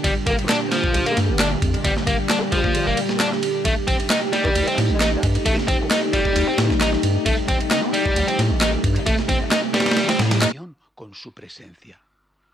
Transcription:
0.00 3.61 A#2 medium
0.00 3.61 D3 medium
0.00 10.53 G3 medium
0.00 3.61 D4 medium
0.00 10.53 G4 medium
0.04 0.12 G1 loud
0.04 0.12 G3 medium
0.04 kick loud
0.04 ride medium
0.27 0.34 G1 medium
0.27 0.34 A#3 medium
0.27 kick medium
0.27 ride medium
0.39 ride soft
0.49 0.57 D4 loud
0.49 snare loud
0.49 clap loud
0.49 ride medium
0.72 1.05 F3 medium
0.72 snare medium
0.72 ride medium
0.84 kick medium
0.94 1.02 C2 medium
0.94 ride medium
1.06 1.16 A#3 medium
1.06 ride soft
1.17 1.31 G2 medium
1.17 snare soft
1.17 ride medium
1.29 1.56 G1 medium
1.39 1.47 D4 loud
1.39 snare loud
1.39 clap loud
1.39 ride medium
1.62 1.77 F2 medium
1.62 kick loud
1.62 ride medium
1.74 ride soft
1.85 1.92 G1 loud
1.85 1.92 G3 medium
1.85 kick loud
1.85 ride medium
1.97 snare soft
2.07 2.15 G1 medium
2.07 2.15 A#3 loud
2.07 kick medium
2.07 ride medium
2.29 2.37 D4 medium
2.29 snare loud
2.29 clap loud
2.29 ride medium
2.52 2.86 F3 medium
2.52 kick medium
2.52 ride medium
2.64 kick medium
2.75 ride medium
2.87 2.93 G1 medium
2.87 2.97 A#3 medium
2.97 ride medium
3.09 snare soft
3.20 3.28 D4 loud
3.20 snare loud
3.20 clap loud
3.20 ride medium
3.32 snare soft
3.43 ride medium
3.65 3.73 A1 loud
3.65 10.53 C3 medium
3.65 3.73 A3 medium
3.65 10.53 A3 medium
3.65 10.53 D#4 medium
3.65 kick loud
3.65 ride medium
3.87 3.95 A1 medium
3.87 3.95 C4 medium
3.87 kick loud
3.87 ride medium
4.00 ride soft
4.10 4.18 D#4 medium
4.10 snare loud
4.10 clap loud
4.10 ride medium
4.33 4.66 G3 medium
4.33 snare medium
4.33 ride medium
4.45 kick medium
4.55 4.63 D2 medium
4.55 ride medium
4.67 4.77 C4 medium
4.67 ride soft
4.78 4.91 A2 medium
4.78 snare soft
4.78 ride medium
4.90 5.16 A1 medium
5.00 5.08 D#4 loud
5.00 snare loud
5.00 clap loud
5.00 ride medium
5.23 5.38 G2 medium
5.23 kick medium
5.23 ride medium
5.35 ride soft
5.46 5.53 A1 loud
5.46 5.53 A3 medium
5.46 kick loud
5.46 ride medium
5.58 snare soft
5.68 5.76 A1 medium
5.68 5.76 C4 medium
5.68 kick loud
5.68 ride medium
5.91 5.98 D#4 medium
5.91 snare loud
5.91 clap loud
5.91 ride medium
6.13 6.47 G3 medium
6.13 kick loud
6.13 ride medium
6.25 kick medium
6.36 6.43 D2 medium
6.36 ride medium
6.47 6.58 C4 medium
6.58 6.72 A2 medium
6.58 snare loud
6.58 ride medium
6.70 6.97 A1 medium
6.70 snare soft
6.81 6.88 D#4 loud
6.81 snare loud
6.81 clap loud
6.81 ride medium
6.93 snare soft
7.03 7.18 G2 medium
7.03 ride medium
7.26 7.33 A1 loud
7.26 7.33 A3 medium
7.26 kick loud
7.26 ride medium
7.48 7.56 A1 medium
7.48 7.56 C4 loud
7.48 kick loud
7.48 ride medium
7.61 ride soft
7.71 7.78 D#4 medium
7.71 snare loud
7.71 clap loud
7.71 ride medium
7.93 8.27 G3 medium
7.93 ride medium
8.06 kick medium
8.16 8.23 D2 medium
8.16 ride medium
8.28 8.38 C4 medium
8.28 ride soft
8.39 8.52 A2 medium
8.39 snare soft
8.39 ride medium
8.50 8.77 A1 medium
8.61 8.69 D#4 loud
8.61 snare loud
8.61 clap loud
8.61 ride medium
8.84 8.98 G2 medium
8.84 kick loud
8.84 ride medium
8.96 ride soft
9.06 9.14 A1 loud
9.06 9.14 A3 medium
9.06 kick loud
9.06 ride medium
9.19 snare soft
9.29 9.36 A1 medium
9.29 9.36 C4 loud
9.29 kick loud
9.29 ride medium
9.51 9.59 D#4 medium
9.51 snare loud
9.51 clap loud
9.51 ride medium
9.74 10.07 G3 medium
9.74 snare medium
9.74 ride medium
9.80 snare medium
9.80 ride medium
9.86 snare medium
9.86 ride medium
9.91 snare medium
9.91 ride medium
9.97 snare loud
9.97 ride medium
10.08 10.18 C4 medium
10.08 snare loud
10.08 ride medium
10.19 10.46 A2 medium
10.19 snare loud
10.19 ride medium
10.31 snare loud
10.31 ride medium
10.42 10.46 D#4 medium
10.42 snare loud
10.42 clap loud
10.42 ride medium

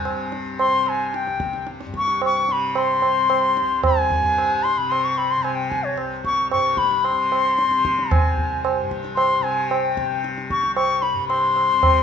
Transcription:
0.00 1.28 C2 medium
0.00 1.86 G2 medium
0.00 0.09 C3 medium
0.00 0.28 G#5 medium
0.05 0.67 C3 medium
0.05 tabla na medium
0.32 tabla te medium
0.59 0.90 C6 medium
0.59 tabla na medium
0.67 2.44 C3 medium
0.86 1.17 G#5 medium
0.86 tabla na medium
1.14 1.69 G5 medium
1.14 tabla te medium
1.27 3.61 C2 medium
1.27 tabla te medium
1.40 tabla ke medium
1.53 tabla te medium
1.67 tabla te medium
1.81 tabla te medium
1.86 4.19 G2 medium
1.94 2.21 C#6 medium
1.94 tabla ke medium
2.08 tabla te medium
2.22 2.54 C#6 medium
2.22 tabla na medium
2.44 3.02 C3 medium
2.49 2.79 B5 medium
2.49 tabla te medium
2.75 3.84 C6 loud
2.75 tabla na medium
3.02 4.78 C3 medium
3.02 tabla na medium
3.30 tabla na medium
3.57 tabla te medium
3.62 5.95 C2 medium
3.83 4.65 G#5 medium
3.83 tabla na loud
3.83 tabla ge medium
4.10 tabla ge medium
4.19 6.52 G2 medium
4.38 tabla na medium
4.63 4.79 C6 medium
4.63 tabla te medium
4.78 5.38 C3 medium
4.78 4.92 B5 medium
4.91 5.06 C6 medium
4.91 tabla na medium
5.05 5.19 C#6 medium
5.18 5.32 B5 medium
5.18 tabla na medium
5.31 5.44 C6 medium
5.38 7.12 C3 medium
5.43 5.56 G#5 medium
5.43 tabla na medium
5.55 5.71 G5 medium
5.70 5.85 G#5 medium
5.70 tabla ke medium
5.84 5.97 C#5 medium
5.96 8.25 C2 medium
5.96 tabla na medium
6.25 6.50 C#6 medium
6.25 tabla ke medium
6.51 8.81 G2 medium
6.51 6.80 C#6 loud
6.51 tabla na medium
6.77 7.07 B5 medium
6.77 tabla ke medium
6.91 tabla te medium
7.04 8.12 C6 medium
7.04 tabla na medium
7.12 7.68 C3 medium
7.32 tabla na medium
7.58 tabla te medium
7.68 9.40 C3 medium
7.68 tabla te medium
7.85 tabla ke medium
7.99 tabla te medium
8.11 8.91 G#5 medium
8.11 tabla na loud
8.11 tabla ge medium
8.25 10.56 C2 medium
8.38 tabla ge medium
8.65 tabla na medium
8.81 11.13 G2 medium
8.91 tabla ke medium
9.04 tabla te medium
9.16 9.44 C6 medium
9.16 tabla na medium
9.40 9.99 C3 medium
9.40 9.71 G#5 medium
9.44 tabla na medium
9.69 10.23 G5 medium
9.69 tabla na medium
9.97 11.72 C3 medium
9.97 tabla ke medium
10.24 tabla te medium
10.38 tabla te medium
10.50 10.75 C#6 medium
10.50 tabla ke medium
10.56 12.03 C2 medium
10.63 tabla te medium
10.75 11.04 C#6 loud
10.75 tabla na medium
11.02 11.28 B5 medium
11.02 tabla te medium
11.14 12.03 G2 medium
11.28 12.03 C6 loud
11.28 tabla na medium
11.56 tabla na medium
11.72 12.03 C3 medium
11.83 tabla na medium
11.83 tabla ge medium

